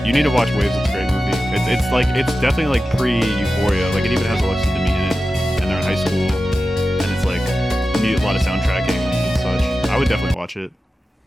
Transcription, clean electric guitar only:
0.00 1.78 B2 medium
0.00 0.14 B3 medium
0.15 0.26 B3 medium
0.26 0.61 C#4 soft
0.38 1.32 F#3 medium
0.62 1.08 C#4 medium
0.85 1.55 D#4 medium
1.09 2.02 C#4 medium
1.33 2.26 F#3 medium
1.56 2.74 D#4 medium
1.80 3.69 B2 medium
2.03 2.15 B3 medium
2.15 2.49 C#4 medium
2.27 3.21 F#3 medium
2.50 2.74 C#4 medium
2.74 2.85 C#4 medium
2.85 3.44 D#4 medium
2.97 3.92 C#4 medium
3.21 3.69 F#3 medium
3.45 3.74 D#4 medium
3.69 5.57 F#3 medium
3.93 4.04 B3 medium
4.04 4.38 C#4 medium
4.16 5.09 A#3 medium
4.39 4.86 C#4 medium
4.63 5.34 F#4 medium
4.87 5.82 C#4 medium
5.11 6.04 A#3 medium
5.34 6.52 F#4 medium
5.58 9.08 F#3 medium
5.82 5.94 B3 medium
5.94 6.28 C#4 medium
6.05 6.98 A#3 medium
6.29 6.76 C#4 medium
6.52 8.40 F#4 medium
6.76 7.50 C#4 medium
6.99 7.28 A#3 medium
7.23 7.46 B2 medium
7.47 9.34 B2 medium
7.70 8.17 C#4 medium
7.94 8.17 B3 medium
8.17 8.29 B3 medium
8.29 8.63 C#4 medium
8.40 9.11 F#4 medium
8.64 9.57 C#4 medium
8.88 9.82 B3 medium
9.12 9.24 E4 medium
9.24 10.29 F#4 medium
9.35 10.34 B2 medium
9.58 10.05 C#4 medium
9.83 10.34 B3 medium
10.06 10.34 C#4 medium
10.30 10.34 F#4 medium

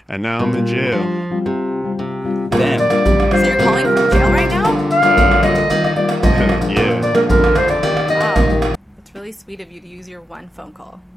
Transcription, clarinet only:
2.80 3.34 D5 loud
3.32 3.72 C5 medium
3.72 3.86 C5 medium
3.85 4.14 A#4 medium
4.12 4.52 C5 medium
4.92 5.41 F5 loud
5.43 5.81 D#5 medium
5.85 5.91 D#5 medium
5.97 6.09 D5 medium
6.24 6.61 D#5 medium
7.03 7.15 D5 medium
7.16 7.22 A#4 medium
7.30 7.59 A#4 medium
7.57 7.71 C5 medium
7.70 8.09 D5 medium
8.10 8.59 D#5 medium

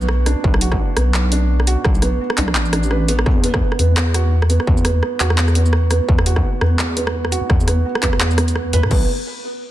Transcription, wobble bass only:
0.00 0.35 B1 medium
0.44 0.78 B1 loud
0.97 1.76 B1 medium
1.85 2.19 B1 loud
2.38 2.57 B1 medium
2.56 3.25 A1 medium
3.26 3.61 E2 loud
3.79 4.59 E2 medium
4.68 5.02 E2 medium
5.20 6.00 E2 medium
6.09 6.43 E2 loud
6.61 7.41 E2 medium
7.50 7.84 E2 loud
8.03 8.73 E2 medium
8.73 8.85 E2 medium
8.83 8.90 G#2 loud
8.91 9.08 B1 loud

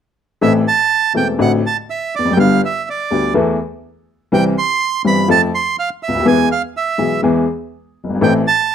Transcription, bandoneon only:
0.42 0.53 E5 medium
0.68 1.13 A5 medium
1.17 1.28 G5 medium
1.41 1.52 F#5 medium
1.66 1.77 A5 medium
1.90 2.15 E5 medium
2.15 2.33 D5 medium
2.33 2.38 G5 medium
2.39 2.62 F5 medium
2.65 2.89 E5 medium
2.90 3.34 D5 medium
4.34 4.44 G5 medium
4.58 5.02 C6 medium
5.07 5.28 B5 medium
5.31 5.41 A5 medium
5.55 5.76 C6 medium
5.79 5.90 F5 medium
6.03 6.27 E5 medium
6.27 6.49 G#5 medium
6.52 6.62 F5 medium
6.77 7.21 E5 medium
8.23 8.34 G5 medium
8.47 8.75 A5 medium

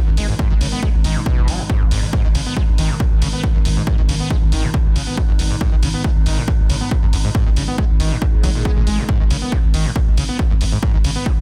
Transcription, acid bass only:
0.07 0.10 F#2 loud
0.17 0.27 G#3 medium
0.29 0.34 G#2 loud
0.39 0.49 G#2 loud
0.50 0.54 D#3 loud
0.61 0.67 C#3 loud
0.72 0.81 B3 loud
0.83 0.89 G#3 medium
1.04 1.17 D#3 medium
1.16 1.22 G#2 loud
1.26 1.49 B2 loud
1.48 1.61 F#3 loud
1.59 1.63 G#2 loud
1.70 1.83 G#2 medium
1.81 1.84 G#1 medium
1.91 2.01 G#2 medium
2.03 2.06 G#2 medium
2.13 2.23 G#2 loud
2.25 2.28 D#3 loud
2.35 2.41 C#3 loud
2.46 2.55 B3 loud
2.57 2.63 G#3 medium
2.78 2.91 D#3 loud
2.90 2.95 G#2 loud
3.00 3.04 B2 loud
3.22 3.28 C#3 loud
3.33 3.42 B3 medium
3.44 3.47 B2 medium
3.55 3.58 F#2 loud
3.65 3.69 F#2 medium
3.77 3.82 G#2 loud
3.87 3.96 G#2 loud
3.98 4.02 D#3 loud
4.09 4.15 C#3 loud
4.20 4.29 B3 loud
4.30 4.37 G#3 medium
4.52 4.65 D#3 loud
4.64 4.69 G#2 loud
4.74 4.78 B2 loud
4.96 5.02 C#3 loud
5.07 5.16 B3 loud
5.17 5.21 B2 medium
5.29 5.32 F#2 loud
5.39 5.43 F#2 medium
5.50 5.56 G#2 loud
5.61 5.70 G#2 loud
5.72 5.76 D#3 loud
5.83 5.89 C#3 loud
5.94 6.03 B3 loud
6.04 6.11 G#3 medium
6.26 6.39 D#3 loud
6.37 6.43 G#2 loud
6.48 6.52 B2 loud
6.69 6.76 C#3 loud
6.81 6.90 B3 loud
6.91 6.95 B2 medium
7.03 7.06 F#2 loud
7.13 7.17 F#2 medium
7.24 7.30 G#2 loud
7.35 7.44 G#2 loud
7.46 7.50 D#3 loud
7.57 7.63 C#3 loud
7.68 7.76 B3 loud
7.78 7.85 G#3 medium
8.00 8.13 D#3 loud
8.11 8.17 G#2 loud
8.22 8.26 B2 loud
8.43 8.50 F#3 loud
8.55 8.63 A#2 medium
8.65 8.71 B3 medium
8.77 8.82 A#2 loud
8.87 9.00 G#3 medium
8.98 9.04 G#2 medium
9.09 9.18 G#2 loud
9.20 9.24 D#3 loud
9.30 9.37 C#3 loud
9.42 9.54 B3 loud
9.52 9.59 G#2 loud
9.74 9.87 D#3 loud
9.85 9.91 G#2 loud
9.96 9.99 B2 loud
10.17 10.24 C#3 loud
10.29 10.37 B3 loud
10.39 10.43 B2 medium
10.51 10.54 F#2 loud
10.61 10.65 F#2 medium
10.72 10.78 G#2 loud
10.83 10.92 G#2 loud
10.94 10.97 D#3 loud
11.04 11.11 C#3 loud
11.16 11.28 B3 loud
11.26 11.32 G#2 loud

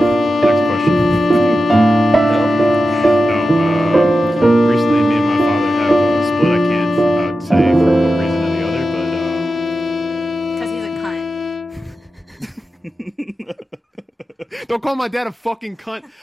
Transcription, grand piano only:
0.00 1.67 A#2 soft
0.00 0.25 A#3 soft
0.00 0.39 F4 soft
0.00 0.38 A#4 medium
0.00 0.39 D5 soft
0.43 0.82 F4 soft
0.43 1.29 D5 medium
0.87 1.54 F3 soft
1.30 1.68 F4 soft
1.30 1.68 D5 soft
1.70 4.38 A2 soft
1.70 2.11 F5 medium
2.14 2.86 D4 soft
2.14 2.99 E5 medium
2.59 2.99 F4 soft
2.59 3.00 D5 soft
3.04 3.45 F4 soft
3.04 3.90 D5 medium
3.49 4.22 E3 soft
3.94 4.37 F4 soft
3.94 4.37 C5 medium
3.94 4.38 D5 soft
4.42 7.48 A#2 soft
4.42 5.86 A#4 medium
4.89 5.69 D4 soft
5.39 5.86 F4 soft
5.39 5.86 D5 soft
5.88 6.39 F4 soft
5.88 6.96 D5 soft
6.42 7.30 F3 soft
6.98 7.48 F4 soft
6.98 7.48 D5 soft
7.50 12.18 F2 soft
7.50 12.16 F5 soft
7.59 12.25 F3 soft
7.66 12.30 C4 soft
7.73 12.33 E3 soft
7.80 12.37 A4 soft
7.87 12.40 C5 soft

